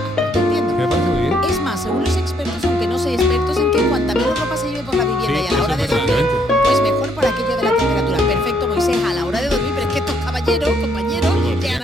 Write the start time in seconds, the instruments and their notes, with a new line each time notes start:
Already playing: upright bass G#2, trumpet C5, hollow-body jazz guitar C5
0.18 hollow-body jazz guitar D#5, trumpet D#5
0.33 upright bass G2, grand piano A#3 D4 F4 A4, hollow-body jazz guitar F4, trumpet F4, kick, ride
0.91 upright bass F2, grand piano A#3 D4 F4 C5, kick, hi-hat pedal, ride
1.31 hollow-body jazz guitar G4, trumpet G4
1.48 upright bass F#2, hollow-body jazz guitar F#4, trumpet F#4, kick, ride
1.88 grand piano A#3 C#4 E4 G#4
2.05 upright bass E2, kick, hi-hat pedal, ride
2.45 snare, ride
2.63 upright bass F2, hollow-body jazz guitar F4, trumpet F4, kick, ride
3.19 upright bass D#2, hollow-body jazz guitar F#4, trumpet F#4, kick, hi-hat pedal, ride
3.57 hollow-body jazz guitar G#4, trumpet G#4
3.74 upright bass C2, grand piano G#3, hollow-body jazz guitar A#4, trumpet A#4, kick, ride
3.79 grand piano C4 D#4 F4
4.16 hollow-body jazz guitar C5, trumpet C5, snare
4.35 upright bass A#1, kick, hi-hat pedal, ride
4.75 ride
4.92 upright bass C2, hollow-body jazz guitar F#4, trumpet F#4, kick, ride
5.50 upright bass C#2, hollow-body jazz guitar G#4, trumpet G#4, kick, snare, hi-hat pedal, ride
5.69 upright bass C2
5.87 upright bass A#1, kick, ride
5.92 trumpet A#4, hollow-body jazz guitar A#4
6.07 upright bass B1, trumpet B4, hollow-body jazz guitar B4, kick, ride
6.49 hollow-body jazz guitar C#5, trumpet C#5
6.64 upright bass G#1, grand piano A3 C#4 D#4 F#4, kick, hi-hat pedal, ride
7.04 ride
7.21 upright bass A#1, trumpet C5, hollow-body jazz guitar C5, kick, ride
7.62 trumpet A#4, hollow-body jazz guitar A#4
7.78 upright bass C2, grand piano C4 C#4 D#4 G#4, kick, hi-hat pedal, ride
8.18 trumpet G#4, hollow-body jazz guitar G#4, kick, ride
8.35 upright bass D#2
8.76 trumpet F4, hollow-body jazz guitar F4
8.93 upright bass C#2, kick, hi-hat pedal, ride
9.33 snare
9.50 upright bass F2, trumpet G#4, hollow-body jazz guitar G#4, kick, ride
9.90 ride
10.07 upright bass D#2, kick, hi-hat pedal, ride
10.46 trumpet A#4, hollow-body jazz guitar A#4
10.64 upright bass D2, trumpet A#4, hollow-body jazz guitar A#4, kick, ride
11.21 upright bass F2, grand piano C4 D4 F4 G#4, kick, hi-hat pedal, ride
11.61 ride